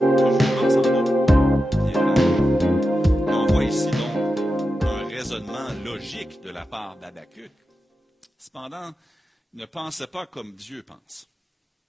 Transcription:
Already playing: C#3 A#3 C#4 F4 G4 C5
0.18 closed hi-hat
0.40 snare, closed hi-hat
0.61 A#3 C#4 F4 G4 C5
0.84 A#3 C#4 F4 G4 C5, closed hi-hat
1.06 closed hi-hat
1.28 C#2 D#3 G#3 C#4 D#4 F4 C5, kick, closed hi-hat
1.72 G#1, closed hi-hat
1.94 G#3 C#4 D#4 F4 C5, closed hi-hat
2.16 F2, snare, closed hi-hat
2.39 C#2
2.60 F2 G#3 C#4 D#4 F4 C5, closed hi-hat
2.83 closed hi-hat
3.04 kick, closed hi-hat
3.27 G#3 C#4 D#4 F4 C5
3.48 C#2, kick, closed hi-hat
3.71 closed hi-hat
3.93 snare, closed hi-hat
4.14 G#3 C#4 D#4 F4 C5
4.36 G#3 C#4 D#4 F4 C5, closed hi-hat
4.59 closed hi-hat
4.80 C#3 A#3 C#4 F4 G4 C5, kick, closed hi-hat
5.25 A#1, closed hi-hat
5.47 A#3 C#4 F4 G4 C5, muted fretless electric bass stroke, closed hi-hat
5.69 C#2, snare, closed hi-hat
5.91 A#1
6.12 D#2 A#3 C#4 F4 G4 C5, snare, closed hi-hat
6.36 closed hi-hat
6.58 kick, closed hi-hat
6.79 A#3 C#4 F4 G4 C5
7.02 closed hi-hat
7.24 closed hi-hat
7.46 snare, closed hi-hat
7.67 A#3 C#4 F4 G4 C5, closed hi-hat
7.89 A#3 C#4 F4 G4 C5, closed hi-hat
8.12 closed hi-hat

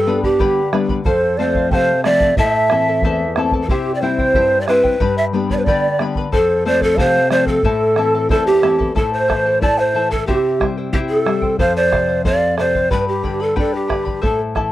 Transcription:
Already playing: G2 A4
0.07 G3 B3 D4 B4 D5 G5 B5
0.23 G4 B4 D5 B5, bombo low
0.39 D3 G4 B4 D5 G5 B5, bombo low
0.73 G3 B3 D4 B4 D5 G5 B5, bombo rim
0.89 B4 D5 B5, bombo low
1.05 F2 A4 C5 F5, bombo low
1.37 F3 A3 C4 A4 C5 D5 F5
1.55 C5 F5, bombo low
1.70 C3 A4 C5 F5 G5, bombo low
1.75 F5
2.04 F3 A3 C4 A4 C5 D5 E5 F5, bombo rim
2.20 C5 F5, bombo low
2.37 A2 E4 A4 C5 E5 A5, bombo low
2.70 E3 A3 C4 E4 A4 E5 A5, bombo rim
2.88 E4 A4 A5
3.02 E2 E4 A4 C5 E5 A5, bombo low
3.36 E3 A3 C4 E4 A4 E5 A5, bombo rim
3.52 E4 A4 A5, bombo low
3.62 A4
3.68 C3 E4 G4 C5 E5 G5, bombo low
3.94 D5
4.01 G3 C4 E4 C5 E5 G5
4.18 E4 C5 G5, bombo low
4.34 G2 E4 G4 C5 E5 G5, bombo low
4.61 D5
4.68 G3 C4 E4 B4 C5 E5 G5, bombo rim
4.84 E4 C5 G5, bombo low
5.00 G2 G4 B4 D5 G5 B5, bombo low
5.18 E5
5.33 G3 B3 D4 B4 D5 G5 B5
5.50 B4 D5 B5, bombo low
5.57 B4 C5
5.65 D3 G4 B4 D5 G5 B5, bombo low
5.99 G3 B3 D4 B4 D5 G5 B5, bombo rim
6.15 B4 D5 B5, bombo low
6.32 F2 A4 C5 F5, bombo low
6.65 F3 A3 C4 A4 C5 D5 F5
6.81 A4 C5 F5, bombo low
6.97 C3 A4 C5 F5, bombo low
7.30 F3 A3 C4 A4 C5 D5 F5, bombo rim
7.46 A4 C5 F5, bombo low
7.63 A2 E4 A4 C5 E5 A5, bombo low
7.96 E3 A3 C4 E4 A4 E5 A5, bombo rim
8.15 E4 A4 A5
8.29 E2 E4 A4 C5 E5 A5, bombo low
8.47 G4
8.62 E3 A3 C4 E4 A4 E5 A5, bombo rim
8.79 E4 A4 A5, bombo low
8.95 A2 E4 A4 C5 E5 A5, bombo low
9.13 C5
9.28 E3 E4 A4 E5 A5, bombo rim, bombo low
9.46 E4 A4 A5
9.61 E4 A4 C5 D5 E5 A5, bombo low
9.79 C5
9.94 E3 E4 A4 E5 A5
10.11 E4 A4 A5, bombo low
10.27 C3 E4 G4 C5 E5 G5, bombo low
10.60 G3 E4 C5 E5 G5, bombo rim, bombo low
10.77 E4 C5 G5
10.93 E4 G4 C5 E5 G5, bombo low
11.09 A4
11.26 G3 E4 C5 E5 G5, bombo rim
11.42 E4 C5 G5, bombo low
11.59 F2 A4 C5 F5, bombo low
11.76 C5 D5
11.91 C3 A4 C5 F5, bombo rim, bombo low
12.09 C5 F5
12.25 C4 A4 C5 D5 F5, bombo low
12.57 C3 A4 C5 D5 F5, bombo rim
12.75 C5 F5, bombo low
12.91 G2 G4 B4 D5 G5 B5, bombo low
13.08 G4
13.23 D3 B4 D5 G5 B5, bombo low
13.40 A4 B4 D5 B5
13.56 D4 G4 A4 B4 D5 G5 B5, bombo low
13.74 G4
13.88 D3 B4 D5 G5 B5, bombo rim, bombo low
14.05 B4 D5 B5, bombo low
14.22 A2 E4 A4 C5 E5 A5, bombo low
14.55 E3 E4 A4 E5 A5, bombo rim, bombo low

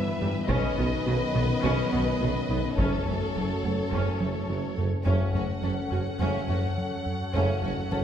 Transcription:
Already playing: G2 E3 G3 B3 E4 B4 E5
0.20 G1 G2 G3
0.48 B1 F#2 B2 D#3 F#3 B3 C#4 B4 D#5, taiko
0.77 B1 B2 B3 D#4
1.06 B1 B2 F#3 B3 F#4
1.34 B1 B2 B3 B4
1.63 B1 B2 B3 C#4
1.92 B1 B2 B3 F#4
2.21 B1 B2 F#3 B3 F#4
2.49 B1 B2 B3 D#4
2.77 F#1 F#2 F#3 A3 C#4 A4 C#5, taiko
3.06 F#1 F#2 A3
3.35 F#1 F#2 F#3 C#4
3.63 F#1 F#2 A3 F#4
3.92 F#1 F#2 F#3 C#4
4.20 F#1 F#2 F#3 A3 C#4
4.49 F#1 F#2 F#3 C#4
4.77 F#1 F#2 A3
5.06 F#1 F#2 C#3 F#3 A3 C#4 A4 C#5 F#5, taiko
5.34 F#1 F#2 A3 C#4 F#4
5.63 F#1 F#2 F#3 C#4 A4
5.91 F#1 F#2 C#4 F#4
6.20 F#1 F#2 C#3 F#3 A3 C#4
6.49 F#1 F#2 A3 C#4 F#4
6.78 F#3
7.06 F#2
7.33 F#1 F#2 C#3 F#3 A3 C#4
7.62 F#1 F#2 A3 C#4 F#4
7.91 F#1 F#2 F#3 C#4 A4

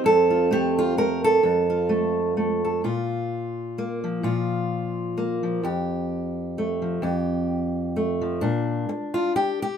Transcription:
Already playing: C4
0.04 F2 A4
0.30 F4
0.51 A3 G4
0.79 F4
0.97 A3 A#4
1.24 A4
1.43 F2
1.70 F4
1.89 A3
2.37 A3
2.64 A4
2.84 A#2 F4
3.78 A#3
4.04 F3
4.23 A#2 F4
5.18 A#3
5.43 F3
5.63 F2 G4
6.58 A3
6.82 F3
7.02 F2 G4
7.96 A3
8.21 F3
8.41 A#2 D4
8.89 muted steel-string acoustic guitar stroke
9.14 F4
9.36 G4, muted steel-string acoustic guitar stroke
9.62 G4

